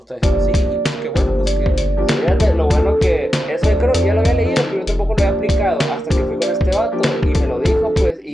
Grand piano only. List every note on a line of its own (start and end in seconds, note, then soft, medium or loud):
0.22 0.96 F3 medium
0.22 0.96 A#3 medium
0.22 0.96 D4 medium
0.22 0.96 G4 loud
1.14 1.88 F3 medium
1.14 1.89 A#3 medium
1.14 1.89 D4 medium
1.14 1.89 G4 loud
1.97 2.36 F3 medium
1.97 2.37 A#3 medium
1.97 2.37 D4 medium
1.97 2.37 G4 loud
2.38 2.68 F3 loud
2.38 2.68 C4 medium
2.38 2.68 D4 medium
2.38 2.68 A4 loud
2.69 3.43 F3 medium
2.69 3.43 C4 medium
2.69 3.44 D4 medium
2.69 3.44 A4 loud
3.61 3.92 F3 medium
3.61 3.93 C4 medium
3.61 3.93 D4 medium
3.61 3.94 A4 loud
3.94 4.40 F3 medium
3.94 4.40 C4 medium
3.94 4.40 D#4 medium
3.94 4.40 A4 loud
4.45 5.00 F3 loud
4.45 5.00 C4 medium
4.45 5.00 D#4 medium
4.45 5.01 A4 loud
5.17 5.91 F3 medium
5.17 5.91 A#3 loud
5.17 5.91 D4 medium
5.17 5.91 G4 loud
6.09 6.83 F3 medium
6.09 6.83 A#3 medium
6.09 6.84 D4 medium
6.09 6.84 G4 loud
6.92 7.31 F3 loud
6.92 7.32 A#3 medium
6.92 7.32 D4 medium
6.92 7.32 G4 loud
7.33 7.62 F3 loud
7.33 7.63 C4 medium
7.33 7.63 D4 medium
7.33 7.63 A4 loud
7.64 8.10 F3 medium
7.64 8.10 C4 medium
7.64 8.10 D4 medium
7.64 8.10 A4 loud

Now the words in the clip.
estoy haciendo así. Y pues qué bueno, pues que... Y fíjate, lo bueno que eso yo creo, ya lo había leído, pero yo tampoco lo había aplicado hasta que fui con este vato y me lo dijo, pues, y